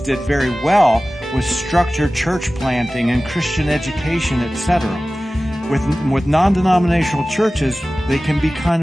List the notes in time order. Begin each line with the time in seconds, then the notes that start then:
Already playing: A1 D5
0.11 C4 G4 D5, snare, closed hi-hat
0.27 A1, kick
0.39 C5, snare, closed hi-hat
0.67 closed hi-hat
0.94 A1 D5, kick, closed hi-hat
1.20 C4 G4 A4 B4, muted fingered electric bass stroke, snare, closed hi-hat
1.37 A1, kick
1.49 A4, snare, closed hi-hat
1.77 C2, kick, closed hi-hat
2.04 A1 C4 G4 B4, kick, closed hi-hat
2.32 C4 G4 B4, closed hi-hat
2.47 A1, kick
2.59 G5, snare, closed hi-hat
2.87 E5, closed hi-hat
3.05 D#5
3.14 A2 D5, kick, closed hi-hat
3.31 C5
3.40 A1 C4 G4 B4, closed hi-hat
3.45 A4
3.57 A1 G4, kick
3.69 E4, snare, closed hi-hat
3.87 D#4
3.97 A1 D4, kick, open hi-hat
4.14 C4
4.23 D2 A3 C4 E4 F4 C5, kick, closed hi-hat
4.52 A3 C4 E4 G4, snare, closed hi-hat
4.66 D2 E4 C5, kick
4.79 snare, closed hi-hat
5.07 closed hi-hat
5.35 D2, kick, closed hi-hat
5.52 snare
5.62 C4 E4 G4 D5, muted fingered electric bass stroke, closed hi-hat
5.78 D2, kick
5.90 snare, closed hi-hat
6.18 F2, kick, closed hi-hat
6.42 D#2 A3 C4 D#4 F#4 C5, kick, closed hi-hat
6.72 A3 C4 F4, closed hi-hat
6.85 D#2 D#4 C5, kick
6.89 snare
7.01 A5, snare, closed hi-hat
7.28 D#5, closed hi-hat
7.45 D#5
7.55 D#3 D5, kick, closed hi-hat
7.71 C5, snare
7.81 D#2 A3 C4 D#4 F#4 A4 D5, closed hi-hat
7.98 D#2 A4, kick
8.10 D#4, snare, closed hi-hat
8.28 D#4
8.37 B1 D4, kick, closed hi-hat
8.55 C4
8.63 A1 B3 C4 G4 B4, kick, closed hi-hat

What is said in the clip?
did very well was structure church planting and Christian education, etc. With, with non-denominational churches, they can be kind